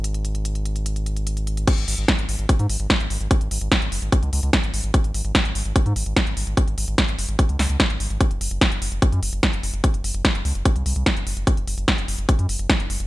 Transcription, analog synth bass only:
\new Staff \with { instrumentName = "Analog synth bass" } { \clef bass \time 4/4 \tempo 4 = 147 gis,,1 | r16 gis,,16 gis,,16 gis,,16 r16 gis,,16 gis,,16 gis,,16 r16 gis,16 gis,,16 gis,,16 r16 gis,,16 gis,,16 gis,,16 | r16 gis,,16 gis,,16 gis,,16 r16 gis,,16 fis,,16 gis,,16 r16 cis,16 cis,16 cis,16 r16 gis,,16 gis,,16 gis,,16 | r16 gis,,16 gis,,16 gis,,16 r16 gis,,16 gis,,16 gis,,16 r16 gis,16 gis,,16 gis,,16 r16 gis,,16 gis,,16 gis,,16 |
r16 gis,,16 gis,,16 gis,,16 r16 gis,,16 fis,,16 gis,,16 r16 cis,16 cis,16 cis,16 r16 gis,,16 gis,,16 gis,,16 | r16 fis,,16 fis,,16 fis,,16 r16 fis,,16 fis,,16 fis,,16 r16 fis,16 fis,,16 fis,,16 r16 fis,,16 fis,,16 fis,,16 | r16 fis,,16 fis,,16 fis,,16 r16 fis,,16 cis,16 fis,,16 r16 bis,,16 bis,,16 bis,,16 r16 fis,,16 fis,,16 fis,,16 | r16 fis,,16 fis,,16 fis,,16 r16 fis,,16 fis,,16 fis,,16 r16 fis,16 fis,,16 fis,,16 r16 fis,,16 fis,,16 fis,,16 | }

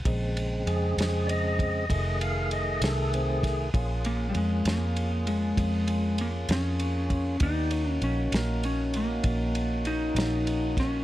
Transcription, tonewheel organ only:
<<
  \new Staff \with { instrumentName = "Tonewheel organ" } { \time 12/8 \key bes \minor \tempo 4. = 65 r4 aes'8 aes'8 <d'' ees''>4. f''8 ees''8 a'8 c'8 r8 | <bes des' f' aes'>1. | <ces' ees' g' d''>8 <bes des' ees' ges'>1~ <bes des' ees' ges'>4. | }
  \new Staff \with { instrumentName = "Tonewheel organ" } { \clef bass \time 12/8 \key bes \minor <des aes c'>2. <ees a gis'>2. | r1. | r1. | }
>>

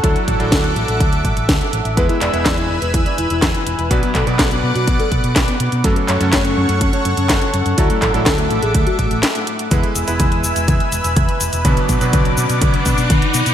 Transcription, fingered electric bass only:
\new Staff \with { instrumentName = "Fingered electric bass" } { \clef bass \time 4/4 \key e \mixolydian \tempo 4 = 124 d,16 r16 a,,16 a,,16 d,8 a,,16 a,,16 d,8 a,,16 a,,16 d,16 r16 a,,16 a,,16 | e,16 r16 e,,16 e,,16 e,8 e,,16 e,,16 e,16 r16 e,,16 e,,16 e,16 r16 e,,16 e,,16 | b,,16 r16 b,16 b,16 b,,8 b,16 b,16 b,,16 r16 b,16 b,16 b,,16 r16 b,16 b,16 | fis,,16 r16 fis,16 fis,16 fis,,8 fis,16 fis,16 fis,,16 r16 fis,16 fis,16 fis,,16 r16 fis,16 fis,16 |
d,16 r16 a,,16 a,,16 d,8 a,,16 a,,16 d,16 r16 a,,16 a,,16 r4 | e,16 r16 e,,16 e,,16 e,8 e,,16 e,,16 e,16 r16 e,,16 e,,16 e,16 r16 e,,16 e,,16 | b,,16 r16 b,16 b,16 b,,8 b,16 b,16 b,,16 r16 b,16 b,16 b,,16 r16 b,16 b,16 | }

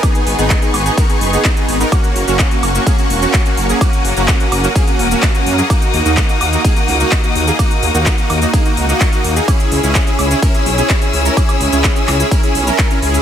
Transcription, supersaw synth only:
\new Staff \with { instrumentName = "Supersaw synth" } { \time 4/4 \key dis \phrygian \tempo 4 = 127 <b dis' gis'>8. <b dis' gis'>8 <b dis' gis'>8 <b dis' gis'>16 <b dis' ais'>16 <b dis' gis'>8 <b dis' gis'>8 <b dis' gis'>8 <b dis' ais'>16 | <ais cis' fis'>8. <ais cis' fis'>8 <ais cis' fis'>8 <ais cis' fis'>16 <ais cis' gis'>16 <ais cis' fis'>8 <ais cis' fis'>8 <ais cis' fis'>8 <ais cis' gis'>16 | <ais cis' fis'>8. <ais cis' fis'>8 <ais cis' fis'>8 <ais cis' fis'>16 <ais cis' gis'>16 <ais cis' fis'>8 <ais cis' fis'>8 <ais cis' fis'>8 <ais cis' gis'>16 | <ais dis' fis'>8. <ais dis' fis'>8 <ais dis' fis'>8 <ais dis' fis'>16 <ais dis' gis'>16 <ais dis' fis'>8 <ais dis' fis'>8 <ais dis' fis'>8 <ais dis' gis'>16 |
<ais dis' fis'>8. <ais dis' fis'>8 <ais dis' fis'>8 <ais dis' fis'>16 <ais dis' gis'>16 <ais dis' fis'>8 <ais dis' fis'>8 <ais dis' fis'>8 <ais dis' gis'>16 | <cis' e' gis'>8. <cis' e' gis'>8 <cis' e' gis'>8 <cis' e' gis'>16 <cis' e' ais'>16 <cis' e' gis'>8 <cis' e' gis'>8 <cis' e' gis'>8 <cis' e' ais'>16 | <cis' e' gis'>8. <cis' e' gis'>8 <cis' e' gis'>8 <cis' e' gis'>16 <cis' e' ais'>16 <cis' e' gis'>8 <cis' e' ais'>8 <cis' e' ais'>16 <cis' e' gis'>8 | }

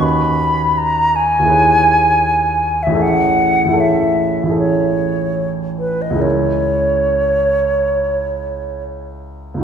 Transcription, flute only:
\new Staff \with { instrumentName = "Flute" } { \time 4/4 \key cis \minor \tempo 4 = 76 b''4 ais''8 gis''2~ gis''16 e''16 | fis''4 e''4 cis''4. b'16 dis''16 | cis''2. r4 | }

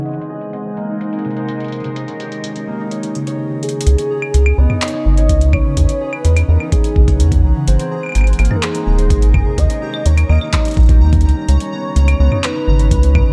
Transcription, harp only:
\new Staff \with { instrumentName = "Harp" } { \time 4/4 \key gis \minor \tempo 4 = 126 bis16 bis16 gis'16 r16 bis16 bis16 ais16 dis'16 bis'16 bis16 bis,16 bis'16 bis16 bis16 r16 bis,16 | cis'16 cis'16 g'16 r16 cis'16 cis'16 ais16 dis'16 cis''16 cis'16 cis16 cis''16 r4 | cis'16 cis'16 gis'16 r16 cis'16 cis'16 b16 dis'16 cis''16 cis'16 cis16 cis''16 cis'16 cis'16 r16 cis16 | cis'16 cis'16 gis'16 r16 cis'16 cis'16 b16 dis'16 cis''16 cis'16 cis16 cis''16 cis'16 cis'16 r16 cis16 |
bis16 bis16 gis'16 r16 bis16 bis16 ais16 dis'16 bis'16 bis16 bis,16 bis'16 r16 bis16 r16 bis,16 | cis'16 cis'16 g'16 r16 cis'16 cis'16 ais16 dis'16 cis''16 cis'16 g16 g'16 g'16 cis'16 g'16 cis'16 | cis'16 cis'16 b16 r16 cis'16 cis'16 b16 dis'16 cis''16 cis'16 cis16 cis''16 cis'16 cis'16 r16 cis16 | }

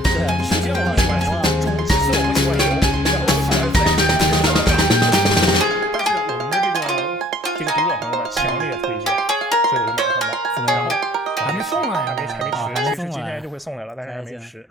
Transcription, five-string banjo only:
\new Staff \with { instrumentName = "Five-string banjo" } { \time 4/4 \key f \minor \tempo 4 = 130 <c'' aes'' c'''>16 f''16 aes''16 c'''16 aes''16 f''16 c''16 f''16 aes''16 c'''16 aes''16 f''16 c''8 aes''16 c'''16 | des''16 f''16 aes''16 c'''16 aes''16 f''16 des''16 f''16 aes''16 c'''16 aes''16 f''16 des''8 aes''16 c'''16 | bes'16 ees''16 g''16 bes''16 g''16 ees''16 bes'16 ees''16 g''16 bes''16 g''16 ees''16 bes'8 g''16 bes''16 | c''16 f''16 aes''16 c'''16 aes''16 f''16 c''16 f''16 aes''16 c'''16 aes''16 f''16 c''8 aes''16 c'''16 |
c''16 f''16 aes''16 c'''16 aes''16 f''16 c''16 f''16 aes''16 c'''16 aes''16 f''16 c''8 aes''16 c'''16 | des''16 f''16 aes''16 c'''16 aes''16 f''16 des''16 f''16 aes''16 c'''16 aes''16 f''16 des''8 aes''16 c'''16 | bes'16 ees''16 g''16 bes''16 g''16 ees''16 bes'16 ees''16 g''16 bes''16 g''16 ees''16 bes'8 g''16 bes''16 | }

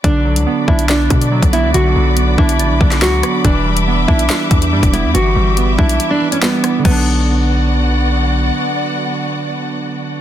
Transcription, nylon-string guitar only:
\new Staff \with { instrumentName = "Nylon-string guitar" } { \time 4/4 \key b \minor \tempo 4 = 141 d'4. e'8 d'4. e'8 | fis'4. e'4 d'8 fis'4 | d'4. e'8 d'4. e'8 | fis'4. e'8. d'8 cis'16 b4 |
b2. r4 | r1 | }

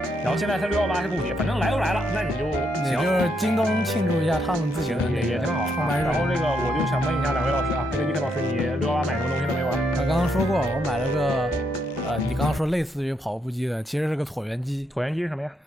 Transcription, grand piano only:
\new Staff \with { instrumentName = "Grand piano" } { \time 4/4 \key f \dorian \tempo 4 = 133 <ees ees''>8 <g g' bes'>4 <ees ees' ees''>4 <g g' bes'>4 <ees ees' ees''>8 | <ees ees' f''>4 <aes aes' c''>8 <ees ees' ees''>4 <aes aes' c''>4 <d d' d''>8~ | <d d' d''>8 <g g' b'>4 <d d' d''>4 <g g' b'>4 <c c' c''>8 | <c c' c''>4 <f f' aes'>8 <c c' c''>4 <f f' aes'>4 <c c' c''>8~ |
<c c' c''>8 <e e' g'>4 <c c' c''>4 <e e' g'>4 <c c' c''>8 | <c c' c''>4 <f f' aes'>8 <c c' c''>4 <f f' aes'>4 <d d' d''>8~ | <d d' d''>8 <g g' b'>4 <d d' d''>4 <g g' b'>4 <ees ees' ees''>8 | }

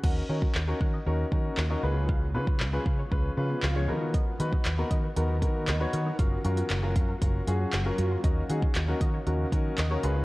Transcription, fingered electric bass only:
\new Staff \with { instrumentName = "Fingered electric bass" } { \clef bass \time 4/4 \key ees \minor \tempo 4 = 117 ees,8 ees8 ees,8 ees8 ees,8 ees8 ees,8 des,8~ | des,8 des8 des,8 des8 des,8 des8 des,8 dis8~ | dis8 dis8 dis,8 dis8 dis,8 dis8 dis,8 dis8 | ges,,8 ges,8 ges,,8 ges,8 ges,,8 ges,8 ges,,8 ges,8 |
ees,8 ees8 ees,8 ees8 ees,8 ees8 ees,8 des,8 | }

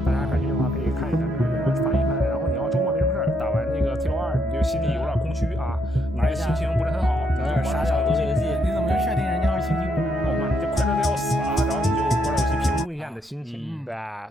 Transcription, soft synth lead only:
\new Staff \with { instrumentName = "Soft synth lead" } { \time 4/4 \key cis \minor \tempo 4 = 112 r2 r8 dis''4 e''8 | cis''2 dis''8 cis''4 dis''8 | e''2 r4. dis''8 | e''4 fis''4 e''8 e''4 dis''8 |
e''8 fis''4 e''4 dis''4 e''8 | gis''2 a''4 gis''4 | }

